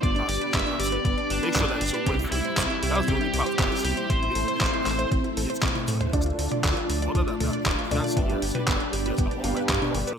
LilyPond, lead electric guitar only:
\new Staff \with { instrumentName = "Lead electric guitar" } { \time 4/4 \key d \dorian \tempo 4 = 118 d''8 d''8 e''8 d''4 d'4. | g'8 e'4. g'4. g'8 | c''2 r2 | r1 |
r1 | }